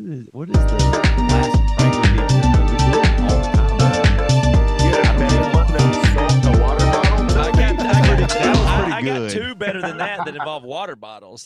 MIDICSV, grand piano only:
0, 0, Header, 1, 2, 480
1, 0, Start_track
1, 0, Tempo, 500000
1, 518, Time_signature, 4, 2, 24, 8
1, 10788, End_track
2, 0, Start_track
2, 0, Title_t, "Grand piano"
2, 0, Program_c, 0, 0
2, 519, Note_on_c, 0, 62, 80
2, 519, Note_on_c, 0, 63, 72
2, 521, Note_on_c, 0, 67, 72
2, 525, Note_on_c, 0, 70, 89
2, 860, Note_off_c, 0, 62, 0
2, 860, Note_off_c, 0, 63, 0
2, 861, Note_off_c, 0, 67, 0
2, 864, Note_off_c, 0, 70, 0
2, 890, Note_on_c, 0, 62, 77
2, 893, Note_on_c, 0, 63, 72
2, 894, Note_on_c, 0, 67, 69
2, 898, Note_on_c, 0, 70, 85
2, 1212, Note_off_c, 0, 62, 0
2, 1214, Note_off_c, 0, 63, 0
2, 1214, Note_off_c, 0, 67, 0
2, 1216, Note_off_c, 0, 70, 0
2, 1238, Note_on_c, 0, 62, 78
2, 1239, Note_on_c, 0, 63, 71
2, 1244, Note_on_c, 0, 67, 75
2, 1247, Note_on_c, 0, 70, 87
2, 1371, Note_off_c, 0, 62, 0
2, 1371, Note_off_c, 0, 63, 0
2, 1374, Note_off_c, 0, 67, 0
2, 1375, Note_off_c, 0, 70, 0
2, 1714, Note_on_c, 0, 62, 99
2, 1715, Note_on_c, 0, 63, 90
2, 1718, Note_on_c, 0, 67, 90
2, 1722, Note_on_c, 0, 70, 111
2, 2058, Note_off_c, 0, 62, 0
2, 2058, Note_off_c, 0, 63, 0
2, 2060, Note_off_c, 0, 67, 0
2, 2062, Note_off_c, 0, 70, 0
2, 2088, Note_on_c, 0, 62, 88
2, 2092, Note_on_c, 0, 63, 80
2, 2095, Note_on_c, 0, 67, 84
2, 2095, Note_on_c, 0, 70, 98
2, 2156, Note_off_c, 0, 62, 0
2, 2158, Note_off_c, 0, 63, 0
2, 2160, Note_off_c, 0, 67, 0
2, 2160, Note_off_c, 0, 70, 0
2, 2435, Note_on_c, 0, 62, 81
2, 2438, Note_on_c, 0, 63, 71
2, 2440, Note_on_c, 0, 67, 73
2, 2443, Note_on_c, 0, 69, 91
2, 2778, Note_off_c, 0, 62, 0
2, 2779, Note_off_c, 0, 63, 0
2, 2781, Note_off_c, 0, 67, 0
2, 2782, Note_off_c, 0, 69, 0
2, 2808, Note_on_c, 0, 62, 76
2, 2810, Note_on_c, 0, 63, 71
2, 2814, Note_on_c, 0, 67, 73
2, 2817, Note_on_c, 0, 69, 84
2, 3131, Note_off_c, 0, 62, 0
2, 3132, Note_off_c, 0, 63, 0
2, 3134, Note_off_c, 0, 67, 0
2, 3136, Note_off_c, 0, 69, 0
2, 3155, Note_on_c, 0, 60, 80
2, 3157, Note_on_c, 0, 62, 75
2, 3160, Note_on_c, 0, 65, 71
2, 3163, Note_on_c, 0, 69, 88
2, 3290, Note_off_c, 0, 60, 0
2, 3290, Note_off_c, 0, 62, 0
2, 3292, Note_off_c, 0, 65, 0
2, 3293, Note_off_c, 0, 69, 0
2, 3633, Note_on_c, 0, 60, 94
2, 3635, Note_on_c, 0, 62, 90
2, 3638, Note_on_c, 0, 65, 86
2, 3640, Note_on_c, 0, 69, 105
2, 3977, Note_off_c, 0, 60, 0
2, 3978, Note_off_c, 0, 62, 0
2, 3980, Note_off_c, 0, 65, 0
2, 3981, Note_off_c, 0, 69, 0
2, 4005, Note_on_c, 0, 60, 88
2, 4009, Note_on_c, 0, 62, 81
2, 4009, Note_on_c, 0, 65, 79
2, 4011, Note_on_c, 0, 69, 97
2, 4075, Note_off_c, 0, 60, 0
2, 4077, Note_off_c, 0, 62, 0
2, 4077, Note_off_c, 0, 65, 0
2, 4078, Note_off_c, 0, 69, 0
2, 4350, Note_on_c, 0, 62, 81
2, 4353, Note_on_c, 0, 63, 74
2, 4356, Note_on_c, 0, 67, 73
2, 4356, Note_on_c, 0, 70, 89
2, 4696, Note_off_c, 0, 62, 0
2, 4697, Note_off_c, 0, 63, 0
2, 4699, Note_off_c, 0, 67, 0
2, 4699, Note_off_c, 0, 70, 0
2, 4723, Note_on_c, 0, 62, 79
2, 4724, Note_on_c, 0, 63, 71
2, 4727, Note_on_c, 0, 67, 70
2, 4731, Note_on_c, 0, 70, 88
2, 5049, Note_off_c, 0, 62, 0
2, 5049, Note_off_c, 0, 63, 0
2, 5051, Note_off_c, 0, 67, 0
2, 5053, Note_off_c, 0, 70, 0
2, 5067, Note_on_c, 0, 62, 82
2, 5070, Note_on_c, 0, 63, 72
2, 5072, Note_on_c, 0, 67, 74
2, 5076, Note_on_c, 0, 70, 89
2, 5205, Note_off_c, 0, 62, 0
2, 5207, Note_off_c, 0, 63, 0
2, 5208, Note_off_c, 0, 67, 0
2, 5210, Note_off_c, 0, 70, 0
2, 5549, Note_on_c, 0, 62, 96
2, 5553, Note_on_c, 0, 63, 89
2, 5554, Note_on_c, 0, 67, 94
2, 5558, Note_on_c, 0, 70, 107
2, 5895, Note_off_c, 0, 62, 0
2, 5897, Note_off_c, 0, 63, 0
2, 5898, Note_off_c, 0, 67, 0
2, 5900, Note_off_c, 0, 70, 0
2, 5921, Note_on_c, 0, 62, 89
2, 5923, Note_on_c, 0, 63, 83
2, 5926, Note_on_c, 0, 67, 82
2, 5928, Note_on_c, 0, 70, 98
2, 5993, Note_off_c, 0, 62, 0
2, 5994, Note_off_c, 0, 63, 0
2, 5995, Note_off_c, 0, 67, 0
2, 5996, Note_off_c, 0, 70, 0
2, 6269, Note_on_c, 0, 62, 80
2, 6273, Note_on_c, 0, 63, 78
2, 6274, Note_on_c, 0, 67, 72
2, 6276, Note_on_c, 0, 69, 85
2, 6615, Note_off_c, 0, 62, 0
2, 6617, Note_off_c, 0, 63, 0
2, 6618, Note_off_c, 0, 67, 0
2, 6619, Note_off_c, 0, 69, 0
2, 6643, Note_on_c, 0, 62, 80
2, 6646, Note_on_c, 0, 63, 73
2, 6650, Note_on_c, 0, 67, 69
2, 6652, Note_on_c, 0, 69, 88
2, 6969, Note_off_c, 0, 62, 0
2, 6970, Note_off_c, 0, 63, 0
2, 6972, Note_off_c, 0, 67, 0
2, 6973, Note_off_c, 0, 69, 0
2, 6988, Note_on_c, 0, 60, 81
2, 6994, Note_on_c, 0, 62, 73
2, 6994, Note_on_c, 0, 65, 74
2, 6997, Note_on_c, 0, 69, 88
2, 7126, Note_off_c, 0, 60, 0
2, 7129, Note_off_c, 0, 62, 0
2, 7129, Note_off_c, 0, 65, 0
2, 7131, Note_off_c, 0, 69, 0
2, 7710, Note_on_c, 0, 60, 96
2, 7712, Note_on_c, 0, 62, 90
2, 7715, Note_on_c, 0, 65, 88
2, 7718, Note_on_c, 0, 67, 109
2, 7797, Note_off_c, 0, 60, 0
2, 7798, Note_off_c, 0, 62, 0
2, 7800, Note_off_c, 0, 65, 0
2, 7801, Note_off_c, 0, 67, 0
2, 8085, Note_on_c, 0, 60, 92
2, 8087, Note_on_c, 0, 62, 85
2, 8089, Note_on_c, 0, 65, 88
2, 8091, Note_on_c, 0, 69, 104
2, 8170, Note_off_c, 0, 60, 0
2, 8171, Note_off_c, 0, 62, 0
2, 8172, Note_off_c, 0, 65, 0
2, 8172, Note_off_c, 0, 69, 0
2, 8189, Note_on_c, 0, 62, 84
2, 8205, Note_on_c, 0, 67, 81
2, 8377, Note_off_c, 0, 62, 0
2, 8386, Note_off_c, 0, 67, 0
2, 10788, End_track
0, 0, End_of_file